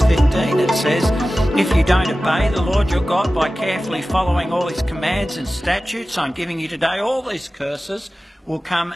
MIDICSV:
0, 0, Header, 1, 5, 480
1, 0, Start_track
1, 0, Tempo, 681818
1, 5, Time_signature, 4, 2, 24, 8
1, 6192, End_track
2, 0, Start_track
2, 0, Title_t, "String machine"
2, 0, Program_c, 0, 50
2, 0, Note_on_c, 0, 49, 81
2, 0, Note_on_c, 0, 54, 74
2, 0, Note_on_c, 0, 59, 73
2, 0, Note_on_c, 0, 64, 84
2, 0, Note_on_c, 0, 69, 82
2, 2578, Note_on_c, 0, 71, 77
2, 2722, Note_off_c, 0, 69, 0
2, 5765, Note_off_c, 0, 49, 0
2, 5765, Note_off_c, 0, 54, 0
2, 5765, Note_off_c, 0, 59, 0
2, 5765, Note_off_c, 0, 64, 0
2, 5765, Note_off_c, 0, 71, 0
2, 6192, End_track
3, 0, Start_track
3, 0, Title_t, "Acid bass"
3, 0, Program_c, 1, 38
3, 5, Note_on_c, 1, 57, 80
3, 58, Note_off_c, 1, 57, 0
3, 125, Note_on_c, 1, 62, 77
3, 177, Note_off_c, 1, 62, 0
3, 244, Note_on_c, 1, 57, 78
3, 332, Note_off_c, 1, 57, 0
3, 364, Note_on_c, 1, 66, 78
3, 452, Note_off_c, 1, 66, 0
3, 484, Note_on_c, 1, 57, 83
3, 572, Note_off_c, 1, 57, 0
3, 604, Note_on_c, 1, 57, 77
3, 657, Note_off_c, 1, 57, 0
3, 724, Note_on_c, 1, 57, 102
3, 839, Note_off_c, 1, 57, 0
3, 844, Note_on_c, 1, 59, 81
3, 897, Note_off_c, 1, 59, 0
3, 964, Note_on_c, 1, 57, 87
3, 1017, Note_off_c, 1, 57, 0
3, 1084, Note_on_c, 1, 62, 78
3, 1172, Note_off_c, 1, 62, 0
3, 1205, Note_on_c, 1, 57, 81
3, 1292, Note_off_c, 1, 57, 0
3, 1324, Note_on_c, 1, 66, 83
3, 1412, Note_off_c, 1, 66, 0
3, 1444, Note_on_c, 1, 57, 85
3, 1497, Note_off_c, 1, 57, 0
3, 1564, Note_on_c, 1, 57, 80
3, 1679, Note_off_c, 1, 57, 0
3, 1684, Note_on_c, 1, 57, 95
3, 1772, Note_off_c, 1, 57, 0
3, 1804, Note_on_c, 1, 59, 77
3, 1892, Note_off_c, 1, 59, 0
3, 1924, Note_on_c, 1, 57, 82
3, 1977, Note_off_c, 1, 57, 0
3, 2044, Note_on_c, 1, 62, 78
3, 2097, Note_off_c, 1, 62, 0
3, 2165, Note_on_c, 1, 57, 77
3, 2253, Note_off_c, 1, 57, 0
3, 2285, Note_on_c, 1, 66, 77
3, 2373, Note_off_c, 1, 66, 0
3, 2405, Note_on_c, 1, 57, 85
3, 2493, Note_off_c, 1, 57, 0
3, 2525, Note_on_c, 1, 57, 80
3, 2578, Note_off_c, 1, 57, 0
3, 2645, Note_on_c, 1, 57, 101
3, 2759, Note_off_c, 1, 57, 0
3, 2765, Note_on_c, 1, 59, 85
3, 2818, Note_off_c, 1, 59, 0
3, 2885, Note_on_c, 1, 57, 86
3, 2938, Note_off_c, 1, 57, 0
3, 3005, Note_on_c, 1, 62, 78
3, 3093, Note_off_c, 1, 62, 0
3, 3125, Note_on_c, 1, 57, 77
3, 3213, Note_off_c, 1, 57, 0
3, 3246, Note_on_c, 1, 66, 84
3, 3333, Note_off_c, 1, 66, 0
3, 3366, Note_on_c, 1, 57, 86
3, 3418, Note_off_c, 1, 57, 0
3, 3486, Note_on_c, 1, 57, 74
3, 3599, Note_off_c, 1, 57, 0
3, 3606, Note_on_c, 1, 57, 101
3, 3693, Note_off_c, 1, 57, 0
3, 3726, Note_on_c, 1, 59, 76
3, 3813, Note_off_c, 1, 59, 0
3, 3846, Note_on_c, 1, 57, 82
3, 3898, Note_off_c, 1, 57, 0
3, 3967, Note_on_c, 1, 62, 77
3, 4018, Note_off_c, 1, 62, 0
3, 4087, Note_on_c, 1, 57, 77
3, 4174, Note_off_c, 1, 57, 0
3, 4206, Note_on_c, 1, 66, 78
3, 4293, Note_off_c, 1, 66, 0
3, 4327, Note_on_c, 1, 57, 83
3, 4413, Note_off_c, 1, 57, 0
3, 4446, Note_on_c, 1, 57, 75
3, 4498, Note_off_c, 1, 57, 0
3, 4566, Note_on_c, 1, 57, 107
3, 4680, Note_off_c, 1, 57, 0
3, 4686, Note_on_c, 1, 59, 83
3, 4738, Note_off_c, 1, 59, 0
3, 4806, Note_on_c, 1, 57, 86
3, 4858, Note_off_c, 1, 57, 0
3, 4926, Note_on_c, 1, 62, 81
3, 5013, Note_off_c, 1, 62, 0
3, 5046, Note_on_c, 1, 66, 79
3, 5098, Note_off_c, 1, 66, 0
3, 5166, Note_on_c, 1, 62, 108
3, 5218, Note_off_c, 1, 62, 0
3, 5286, Note_on_c, 1, 59, 84
3, 5400, Note_off_c, 1, 59, 0
3, 5406, Note_on_c, 1, 59, 106
3, 5458, Note_off_c, 1, 59, 0
3, 5525, Note_on_c, 1, 57, 74
3, 5639, Note_off_c, 1, 57, 0
3, 5645, Note_on_c, 1, 57, 79
3, 5698, Note_off_c, 1, 57, 0
3, 6192, End_track
4, 0, Start_track
4, 0, Title_t, "FM bass"
4, 0, Program_c, 2, 39
4, 4, Note_on_c, 2, 35, 102
4, 81, Note_off_c, 2, 35, 0
4, 124, Note_on_c, 2, 35, 83
4, 201, Note_off_c, 2, 35, 0
4, 964, Note_on_c, 2, 30, 91
4, 1041, Note_off_c, 2, 30, 0
4, 1205, Note_on_c, 2, 35, 93
4, 1282, Note_off_c, 2, 35, 0
4, 1324, Note_on_c, 2, 35, 85
4, 1401, Note_off_c, 2, 35, 0
4, 1684, Note_on_c, 2, 33, 94
4, 1761, Note_off_c, 2, 33, 0
4, 1924, Note_on_c, 2, 35, 102
4, 2001, Note_off_c, 2, 35, 0
4, 2044, Note_on_c, 2, 35, 81
4, 2121, Note_off_c, 2, 35, 0
4, 3004, Note_on_c, 2, 38, 84
4, 3082, Note_off_c, 2, 38, 0
4, 3365, Note_on_c, 2, 35, 98
4, 3442, Note_off_c, 2, 35, 0
4, 3604, Note_on_c, 2, 30, 106
4, 3681, Note_off_c, 2, 30, 0
4, 3844, Note_on_c, 2, 35, 102
4, 3921, Note_off_c, 2, 35, 0
4, 3965, Note_on_c, 2, 35, 82
4, 4042, Note_off_c, 2, 35, 0
4, 4805, Note_on_c, 2, 30, 88
4, 4882, Note_off_c, 2, 30, 0
4, 5045, Note_on_c, 2, 35, 89
4, 5122, Note_off_c, 2, 35, 0
4, 5166, Note_on_c, 2, 35, 82
4, 5242, Note_off_c, 2, 35, 0
4, 5405, Note_on_c, 2, 30, 88
4, 5525, Note_on_c, 2, 33, 95
4, 5536, Note_off_c, 2, 30, 0
4, 5602, Note_off_c, 2, 33, 0
4, 6192, End_track
5, 0, Start_track
5, 0, Title_t, "Drums"
5, 4, Note_on_c, 9, 42, 63
5, 75, Note_off_c, 9, 42, 0
5, 124, Note_on_c, 9, 42, 37
5, 124, Note_on_c, 9, 75, 77
5, 125, Note_on_c, 9, 36, 118
5, 195, Note_off_c, 9, 36, 0
5, 195, Note_off_c, 9, 42, 0
5, 195, Note_off_c, 9, 75, 0
5, 364, Note_on_c, 9, 42, 52
5, 434, Note_off_c, 9, 42, 0
5, 484, Note_on_c, 9, 37, 114
5, 484, Note_on_c, 9, 42, 64
5, 555, Note_off_c, 9, 37, 0
5, 555, Note_off_c, 9, 42, 0
5, 604, Note_on_c, 9, 75, 51
5, 675, Note_off_c, 9, 75, 0
5, 725, Note_on_c, 9, 36, 100
5, 795, Note_off_c, 9, 36, 0
5, 844, Note_on_c, 9, 42, 52
5, 915, Note_off_c, 9, 42, 0
5, 964, Note_on_c, 9, 42, 61
5, 964, Note_on_c, 9, 75, 49
5, 1035, Note_off_c, 9, 42, 0
5, 1035, Note_off_c, 9, 75, 0
5, 1204, Note_on_c, 9, 37, 110
5, 1205, Note_on_c, 9, 36, 111
5, 1275, Note_off_c, 9, 36, 0
5, 1275, Note_off_c, 9, 37, 0
5, 1324, Note_on_c, 9, 42, 49
5, 1395, Note_off_c, 9, 42, 0
5, 1444, Note_on_c, 9, 42, 65
5, 1444, Note_on_c, 9, 75, 85
5, 1515, Note_off_c, 9, 42, 0
5, 1515, Note_off_c, 9, 75, 0
5, 1804, Note_on_c, 9, 42, 48
5, 1805, Note_on_c, 9, 36, 99
5, 1875, Note_off_c, 9, 36, 0
5, 1875, Note_off_c, 9, 42, 0
5, 1924, Note_on_c, 9, 42, 63
5, 1924, Note_on_c, 9, 75, 55
5, 1995, Note_off_c, 9, 42, 0
5, 1995, Note_off_c, 9, 75, 0
5, 2044, Note_on_c, 9, 42, 37
5, 2115, Note_off_c, 9, 42, 0
5, 2284, Note_on_c, 9, 42, 52
5, 2284, Note_on_c, 9, 75, 55
5, 2285, Note_on_c, 9, 36, 108
5, 2354, Note_off_c, 9, 42, 0
5, 2354, Note_off_c, 9, 75, 0
5, 2355, Note_off_c, 9, 36, 0
5, 2404, Note_on_c, 9, 37, 109
5, 2404, Note_on_c, 9, 42, 64
5, 2474, Note_off_c, 9, 37, 0
5, 2474, Note_off_c, 9, 42, 0
5, 2704, Note_on_c, 9, 42, 55
5, 2764, Note_on_c, 9, 75, 86
5, 2774, Note_off_c, 9, 42, 0
5, 2835, Note_off_c, 9, 75, 0
5, 2884, Note_on_c, 9, 42, 60
5, 2885, Note_on_c, 9, 36, 101
5, 2955, Note_off_c, 9, 36, 0
5, 2955, Note_off_c, 9, 42, 0
5, 3245, Note_on_c, 9, 42, 53
5, 3245, Note_on_c, 9, 75, 56
5, 3305, Note_off_c, 9, 42, 0
5, 3305, Note_on_c, 9, 42, 67
5, 3315, Note_off_c, 9, 75, 0
5, 3365, Note_on_c, 9, 36, 114
5, 3375, Note_off_c, 9, 42, 0
5, 3436, Note_off_c, 9, 36, 0
5, 3605, Note_on_c, 9, 75, 26
5, 3645, Note_off_c, 9, 75, 0
5, 3645, Note_on_c, 9, 75, 30
5, 3685, Note_off_c, 9, 75, 0
5, 3685, Note_on_c, 9, 75, 33
5, 3725, Note_off_c, 9, 75, 0
5, 3725, Note_on_c, 9, 42, 54
5, 3725, Note_on_c, 9, 75, 39
5, 3765, Note_off_c, 9, 75, 0
5, 3765, Note_on_c, 9, 75, 43
5, 3795, Note_off_c, 9, 42, 0
5, 3805, Note_off_c, 9, 75, 0
5, 3805, Note_on_c, 9, 75, 46
5, 3845, Note_on_c, 9, 42, 66
5, 3875, Note_off_c, 9, 75, 0
5, 3915, Note_off_c, 9, 42, 0
5, 3965, Note_on_c, 9, 36, 107
5, 4035, Note_off_c, 9, 36, 0
5, 4084, Note_on_c, 9, 75, 88
5, 4155, Note_off_c, 9, 75, 0
5, 4205, Note_on_c, 9, 42, 54
5, 4275, Note_off_c, 9, 42, 0
5, 4325, Note_on_c, 9, 37, 120
5, 4325, Note_on_c, 9, 42, 66
5, 4395, Note_off_c, 9, 37, 0
5, 4395, Note_off_c, 9, 42, 0
5, 4445, Note_on_c, 9, 36, 113
5, 4515, Note_off_c, 9, 36, 0
5, 4565, Note_on_c, 9, 75, 57
5, 4635, Note_off_c, 9, 75, 0
5, 4684, Note_on_c, 9, 42, 55
5, 4755, Note_off_c, 9, 42, 0
5, 4805, Note_on_c, 9, 42, 62
5, 4875, Note_off_c, 9, 42, 0
5, 5045, Note_on_c, 9, 36, 102
5, 5116, Note_off_c, 9, 36, 0
5, 5165, Note_on_c, 9, 42, 25
5, 5235, Note_off_c, 9, 42, 0
5, 5245, Note_on_c, 9, 42, 34
5, 5284, Note_off_c, 9, 42, 0
5, 5284, Note_on_c, 9, 42, 69
5, 5325, Note_off_c, 9, 42, 0
5, 5325, Note_on_c, 9, 42, 43
5, 5395, Note_off_c, 9, 42, 0
5, 5405, Note_on_c, 9, 42, 39
5, 5475, Note_off_c, 9, 42, 0
5, 5525, Note_on_c, 9, 36, 117
5, 5596, Note_off_c, 9, 36, 0
5, 5645, Note_on_c, 9, 42, 56
5, 5716, Note_off_c, 9, 42, 0
5, 6192, End_track
0, 0, End_of_file